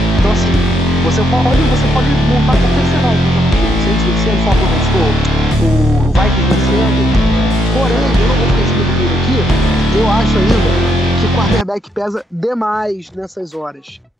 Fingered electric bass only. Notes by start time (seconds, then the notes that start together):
Already playing: A1
0.18 F1
1.54 D1
2.53 F1
3.52 A1
4.51 D1
5.51 D1
6.15 C2
7.15 A1
8.15 F1
9.50 D1
10.50 F1
11.50 A1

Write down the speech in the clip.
Então, assim, você pode, você pode montar qualquer cenário para essa partida. Saints vencendo, Falcons vencendo, o, o Vikings vencendo. Porém, eu não vou ficar em cima do muro aqui. Eu acho ainda que quarterback pesa demais nessas horas.